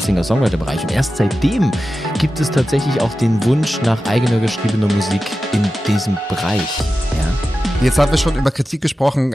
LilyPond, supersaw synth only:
\new Staff \with { instrumentName = "Supersaw synth" } { \time 4/4 \key e \mixolydian \tempo 4 = 142 <e d' fis' gis' e''>8. <e d' fis' gis' e''>8. <e d' fis' gis' e''>8. <e d' fis' gis' fis''>8 <e d' fis' gis' fis''>8 <e d' fis' gis' e''>16 r8 | <e d' fis' gis' e''>8. <e d' fis' gis' e''>8. <e d' fis' gis' e''>8. <e d' fis' gis' fis''>8 <e d' fis' gis' fis''>8 <e d' fis' gis' e''>16 r8 | <fis cis' gis' a' e''>8. <fis cis' gis' a' e''>8. <fis cis' gis' a' e''>8 <fis cis' gis' a' e''>8. <fis cis' gis' a' e''>8. <fis cis' gis' a' e''>8 | <fis cis' gis' a' e''>8. <fis cis' gis' a' e''>16 <a' e''>8. <fis cis' gis' a' e''>16 r2 |
<e d' fis' gis' e''>8. <e d' fis' gis' e''>8. <e d' fis' gis' e''>8. <e d' fis' gis' fis''>8 <e d' fis' gis' fis''>8 <e d' fis' gis' e''>16 r8 | }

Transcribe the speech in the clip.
Singer-Songwriter-Bereich. Und erst seitdem gibt es tatsächlich auch den Wunsch nach eigener geschriebener Musik in diesem Bereich. Ja. Jetzt haben wir schon über Kritik gesprochen.